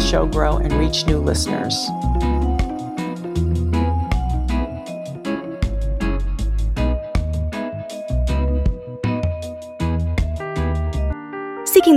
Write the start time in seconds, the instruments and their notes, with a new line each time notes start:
Already playing: sub bass F#1, clean electric guitar F#2
0.32 sub bass G#1, clean electric guitar G#2, closed hi-hat
0.52 tonewheel organ G#2 D#3, closed hi-hat
0.70 sub bass B1, clean electric guitar B2 B3 D#4 G#4 B4, tonewheel organ G#3 B3 D#4, vibraphone D#5, closed hi-hat
0.90 closed hi-hat
1.08 sub bass D#2, clean electric guitar D#3, kick, cross-stick, closed hi-hat
1.27 tonewheel organ G#2 D#3, muted clean electric guitar stroke, closed hi-hat
1.45 tonewheel organ G#3 B3 D#4, clean electric guitar B3 D#4 G#4 B4, vibraphone F#5, closed hi-hat
1.64 tonewheel organ G#2 D#3, closed hi-hat
1.83 vibraphone G#5, closed hi-hat
2.02 sub bass B1, tonewheel organ B2, clean electric guitar B2, closed hi-hat
2.21 sub bass C#2, clean electric guitar C#3 B3 D#4 F#4 B4, tonewheel organ F#3 B3 D#4, closed hi-hat
2.41 tonewheel organ B3 D#4, vibraphone F#5, muted clean electric guitar stroke, closed hi-hat
2.59 kick, cross-stick, closed hi-hat
2.79 tonewheel organ B2, closed hi-hat
2.97 tonewheel organ F#3 B3 D#4, clean electric guitar B3 D#4 F#4 B4, closed hi-hat
3.16 closed hi-hat
3.35 sub bass E2, clean electric guitar E3, closed hi-hat
3.55 tonewheel organ E2 B2, closed hi-hat
3.72 tonewheel organ G#3 B3 E4, clean electric guitar B3 E4 G#4 B4, vibraphone G#5, closed hi-hat
4.12 sub bass B1, clean electric guitar B2, vibraphone F#5, kick, cross-stick, closed hi-hat
4.29 tonewheel organ E2 B2, muted clean electric guitar stroke, closed hi-hat
4.48 tonewheel organ G#3 B3 E4, clean electric guitar B3 E4 G#4 B4, vibraphone E5, closed hi-hat
4.70 tonewheel organ E2 B2
4.86 vibraphone D#5, closed hi-hat
5.06 tonewheel organ C#3, closed hi-hat
5.25 tonewheel organ G#3 C#4 E4, clean electric guitar C#4 E4 G#4 C#5, vibraphone C#5, closed hi-hat
5.44 tonewheel organ C#4 E4, muted clean electric guitar stroke
5.62 sub bass G#1, clean electric guitar G#2, kick, cross-stick, closed hi-hat
5.81 tonewheel organ C#3, closed hi-hat
6.00 sub bass F#1, clean electric guitar F#2 C#4 E4 G#4 C#5, tonewheel organ G#3 C#4 E4, closed hi-hat
6.20 closed hi-hat
6.39 sub bass G#1, clean electric guitar G#2, closed hi-hat
6.59 tonewheel organ G#2 D#3, closed hi-hat
6.76 sub bass B1, clean electric guitar B2 B3 D#4 G#4 B4, tonewheel organ G#3 B3 D#4, vibraphone D#5, closed hi-hat
7.15 sub bass D#2, clean electric guitar D#3, kick, cross-stick, closed hi-hat
7.33 tonewheel organ G#2 D#3, muted clean electric guitar stroke, closed hi-hat
7.52 tonewheel organ G#3 B3 D#4, clean electric guitar B3 D#4 G#4 B4, vibraphone E5, closed hi-hat
7.72 tonewheel organ G#2 D#3
7.90 vibraphone D#5, closed hi-hat
8.08 sub bass B1, clean electric guitar B2, tonewheel organ B2, closed hi-hat
8.27 sub bass C#2, clean electric guitar C#3 B3 D#4 F#4 B4, tonewheel organ F#3 B3 D#4, closed hi-hat
8.32 vibraphone B4
8.48 tonewheel organ B3 D#4, muted clean electric guitar stroke
8.66 kick, high tom
8.87 tonewheel organ B2
9.03 tonewheel organ F#3 B3 D#4, clean electric guitar B3 D#4 F#4 B4, mid tom
9.08 vibraphone D#5
9.23 floor tom
9.42 closed hi-hat
9.62 closed hi-hat
9.80 sub bass E2, clean electric guitar E3 B3 E4 G#4 B4, closed hi-hat
10.00 closed hi-hat
10.18 sub bass D#2, clean electric guitar D#3, vibraphone E5, kick, cross-stick, closed hi-hat
10.36 closed hi-hat
10.56 sub bass D#2, clean electric guitar D#3 B3 E4 G#4 B4, closed hi-hat
10.75 closed hi-hat
10.93 sub bass C#2, clean electric guitar C#3, closed hi-hat
10.97 vibraphone D#5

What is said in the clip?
show grow and reach new listeners. Seeking